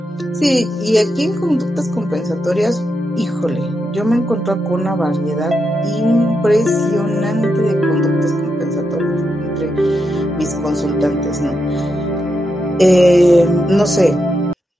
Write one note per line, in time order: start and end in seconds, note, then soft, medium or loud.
0.00 14.53 D3 medium
0.00 14.53 F3 medium
0.00 14.53 D4 medium
0.00 14.53 C5 medium
0.20 1.11 F4 medium
0.96 2.51 G4 medium
5.51 6.82 E5 medium
6.66 8.39 F4 medium
7.43 8.19 G4 medium
7.83 9.44 E4 medium
8.61 14.53 D2 medium
8.77 14.53 G4 medium
9.00 9.93 F4 medium
9.61 14.53 E5 medium
9.78 11.35 G4 medium